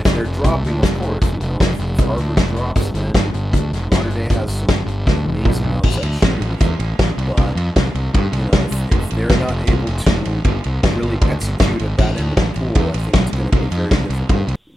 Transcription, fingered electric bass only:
0.05 0.23 F1 medium
0.24 0.42 F1 medium
0.45 0.62 C2 medium
0.63 0.81 D2 medium
0.83 1.19 F1 medium
1.22 1.39 F1 medium
1.40 1.58 F1 medium
1.60 1.78 F1 medium
1.79 1.97 F1 medium
1.98 2.16 C2 medium
2.17 2.35 D2 medium
2.37 2.73 F1 medium
2.76 2.93 G1 medium
2.94 3.12 G1 medium
3.14 3.32 G1 medium
3.34 3.52 G1 medium
3.53 3.71 D2 medium
3.71 3.90 F1 medium
3.92 4.28 G1 medium
4.30 4.47 G1 medium
4.47 4.66 G1 medium
4.69 4.85 G1 medium
4.86 5.05 G1 medium
5.07 5.25 D2 medium
5.26 5.44 F1 medium
5.45 5.81 B1 medium
5.84 5.97 A1 medium
6.03 6.16 D2 medium
6.23 6.35 A1 medium
6.40 6.54 A1 medium
6.61 6.74 E2 medium
6.79 6.92 A1 medium
6.99 7.12 A1 medium
7.17 7.30 C2 medium
7.37 7.50 C2 medium
7.55 7.69 F2 loud
7.76 7.89 C2 medium
7.95 8.08 C2 medium
8.14 8.27 G2 medium
8.32 8.46 C2 medium
8.52 8.65 C2 medium
8.71 8.84 C2 medium
8.91 9.04 F1 loud
9.12 9.24 A1 medium
9.30 9.43 F1 medium
9.48 9.61 F1 medium
9.67 9.80 C2 medium
9.87 10.00 F1 medium
10.06 10.19 F1 medium
10.26 10.39 A1 medium
10.45 10.58 G1 loud
10.65 10.78 C2 medium
10.83 10.96 G1 medium
11.02 11.15 G1 medium
11.21 11.34 D2 medium
11.41 11.54 G1 medium
11.60 11.73 G1 medium
11.80 11.93 G#1 medium
11.99 12.12 A1 loud
12.18 12.31 D2 medium
12.37 12.50 A1 medium
12.56 12.69 A1 loud
12.75 12.88 E2 medium
12.94 13.07 A1 medium
13.14 13.27 B1 medium
13.33 13.46 C2 medium
13.52 13.65 C2 loud
13.71 13.84 F2 medium
13.91 14.04 C2 loud
14.09 14.22 C2 loud
14.30 14.42 G2 medium
14.47 14.56 C2 medium

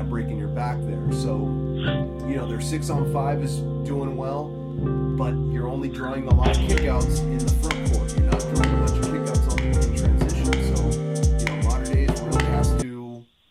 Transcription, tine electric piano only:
0.00 1.01 C2 medium
0.00 1.02 D3 medium
0.00 1.04 C4 medium
0.00 1.05 A#4 medium
1.03 1.82 C2 medium
1.03 1.83 D3 medium
1.09 1.84 C4 medium
1.09 1.85 G4 medium
1.84 2.00 C2 medium
1.84 2.01 D3 medium
1.84 2.02 C4 medium
1.88 2.02 D5 medium
2.90 4.76 C2 medium
2.90 4.77 D3 medium
2.95 4.79 C4 medium
2.95 4.80 A#4 medium
4.78 5.56 C2 medium
4.78 5.58 D3 medium
4.83 5.59 C4 medium
4.83 5.60 G4 medium
6.65 8.51 D#3 medium
6.65 8.53 C4 medium
6.73 8.55 A#4 medium
8.52 9.31 D#3 medium
8.56 9.33 C4 medium
8.60 9.35 A4 medium
9.72 9.82 D#3 loud
9.72 9.83 C4 medium
9.72 9.84 A#4 loud
10.40 12.26 D#3 medium
10.44 12.28 C4 medium
10.44 12.30 A#4 medium
12.27 12.82 D#3 medium
12.32 12.82 C4 medium
12.32 12.82 A4 medium

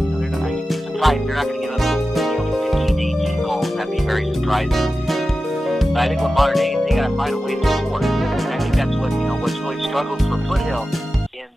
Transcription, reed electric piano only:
0.00 0.47 E3 medium
0.00 0.47 G3 soft
0.00 0.47 C#4 medium
0.00 0.46 G4 medium
0.45 0.95 A#4 medium
0.94 1.44 G#4 medium
1.06 1.57 A#3 soft
1.06 1.57 C4 medium
1.06 1.57 G4 medium
1.43 1.93 C5 medium
1.92 2.14 G#4 medium
2.17 2.54 A#4 medium
2.53 3.09 C5 loud
2.88 3.39 F3 medium
2.88 3.40 G3 soft
2.88 3.40 D4 medium
3.13 3.38 D5 medium
3.38 3.63 A#4 medium
3.63 3.87 F4 medium
3.88 4.12 G4 medium
4.12 4.80 F#4 medium
4.34 4.86 D#3 medium
4.34 4.86 A#3 medium
4.34 4.86 C#4 medium
4.34 4.86 F4 medium
5.44 5.66 A#4 medium
5.66 6.03 C#5 medium
5.81 6.32 E3 medium
5.81 6.32 G3 soft
5.81 6.32 C#4 medium
6.01 6.18 D#5 medium
6.17 6.39 E5 loud
6.38 6.52 C#5 loud
6.53 6.76 C#5 loud
6.74 6.91 B4 loud
6.89 7.96 G3 medium
6.89 7.96 A#3 medium
6.89 7.97 C4 medium
6.89 7.28 A#4 medium
7.26 7.36 G#4 medium
7.47 8.17 G4 medium
8.00 8.51 D#3 medium
8.00 8.51 G#3 medium
8.00 8.51 C4 medium
8.73 9.79 D#3 medium
8.73 9.79 G#3 soft
8.73 9.80 C4 medium
10.20 10.53 D#3 soft
10.20 10.53 G#3 soft
10.20 10.53 C4 medium

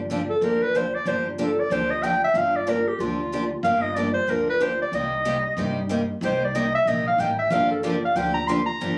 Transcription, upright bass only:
0.00 0.29 G1 medium
0.41 0.93 D2 medium
1.05 1.57 G1 medium
1.70 2.22 D2 medium
2.34 2.86 G1 medium
2.99 3.51 D2 medium
3.63 4.15 G1 loud
4.27 4.79 D2 medium
4.92 5.44 C2 medium
5.57 6.09 G2 medium
6.21 6.73 C2 medium
6.85 7.13 A#1 medium
7.18 7.46 A1 medium
7.51 8.02 G1 loud
8.16 8.67 D2 medium
8.82 8.97 G1 loud

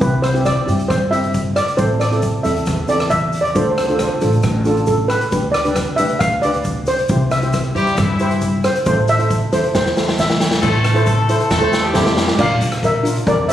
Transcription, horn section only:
7.75 7.96 G3 medium
7.75 7.96 G4 loud
7.97 8.52 E3 medium
7.97 8.52 E4 loud
10.62 11.03 A3 loud
10.62 11.03 A4 loud
11.07 11.48 A3 medium
11.07 11.48 A4 loud
11.50 11.81 A3 loud
11.50 11.81 A4 loud
11.84 12.39 G3 medium
11.84 12.39 G4 medium

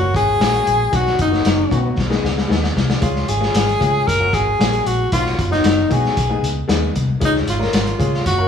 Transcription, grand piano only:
0.00 0.30 F#3 medium
0.00 0.30 A#3 medium
0.00 0.30 C#4 medium
0.00 0.30 F#4 medium
0.40 0.79 F#3 medium
0.40 0.47 G#3 soft
0.40 0.79 C#4 medium
0.40 0.80 F#4 medium
0.46 0.82 A#3 medium
0.91 1.21 F#3 medium
0.91 1.22 B3 medium
0.91 1.22 D#4 medium
0.91 1.22 F#4 medium
1.31 1.61 F#3 medium
1.31 1.61 B3 medium
1.31 1.61 D#4 medium
1.31 1.61 F#4 medium
1.71 1.97 F#3 medium
1.71 1.97 B3 medium
1.71 1.98 D#4 medium
1.71 1.98 F#4 medium
2.10 2.40 G#3 medium
2.10 2.40 B3 medium
2.10 2.40 D#4 medium
2.10 2.40 G#4 medium
2.48 2.88 G#3 medium
2.48 2.88 B3 medium
2.48 2.88 D#4 medium
2.48 2.89 G#4 medium
3.01 3.31 G#3 medium
3.01 3.31 C#4 medium
3.01 3.31 F4 medium
3.01 3.31 G#4 medium
3.40 3.70 G#3 medium
3.40 3.70 C#4 medium
3.40 3.70 F4 medium
3.40 3.70 G#4 medium
3.80 4.07 G#3 medium
3.80 4.07 C#4 medium
3.80 4.07 F4 medium
3.80 4.07 G#4 medium
4.20 4.49 F#3 medium
4.20 4.49 A#3 medium
4.20 4.50 C#4 medium
4.20 4.50 F#4 medium
4.59 4.98 F#3 medium
4.59 4.98 A#3 medium
4.59 4.98 C#4 medium
4.59 4.66 G4 medium
4.67 5.02 G#4 medium
5.12 5.41 F#3 medium
5.12 5.42 B3 medium
5.12 5.42 D#4 medium
5.12 5.42 F#4 medium
5.51 5.80 F#3 medium
5.51 5.80 B3 medium
5.51 5.80 D#4 medium
5.51 5.80 F#4 medium
5.89 6.16 F#3 medium
5.89 6.16 B3 medium
5.89 6.16 D#4 medium
5.89 6.16 F#4 medium
6.29 6.58 G#3 medium
6.29 6.59 B3 medium
6.29 6.59 D#4 medium
6.29 6.59 G#4 medium
6.68 7.07 G#3 medium
6.68 7.07 B3 medium
6.68 7.07 D#4 medium
6.68 7.07 G#4 medium
7.20 7.50 G#3 medium
7.20 7.50 C#4 medium
7.20 7.50 F4 medium
7.20 7.50 G#4 medium
7.59 7.88 G#3 medium
7.59 7.89 C#4 medium
7.59 7.89 F4 medium
7.59 7.89 A#4 medium
7.99 8.25 G#3 medium
7.99 8.25 C#4 medium
7.99 8.25 F4 medium
7.99 8.26 G#4 medium
8.37 8.47 A#3 medium
8.37 8.47 C#4 medium
8.37 8.47 F#4 medium
8.37 8.47 A#4 medium

